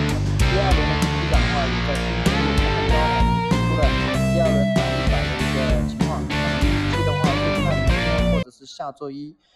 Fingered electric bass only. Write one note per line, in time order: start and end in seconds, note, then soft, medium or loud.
0.11 0.40 G1 medium
0.41 0.70 C2 loud
0.72 1.30 D2 loud
1.33 2.23 A#1 medium
2.27 2.56 C#2 medium
2.58 2.87 G1 medium
2.89 3.36 A#1 medium
3.52 3.75 A#1 medium
3.83 4.06 C2 medium
4.14 4.61 C2 medium
4.77 5.07 C2 medium
5.07 5.30 D2 medium
5.40 5.86 D2 medium
6.01 6.24 D2 medium
6.33 6.56 D2 medium
6.63 7.09 G1 medium
7.27 7.50 G1 medium
7.58 7.88 G1 medium
7.88 8.34 A#1 medium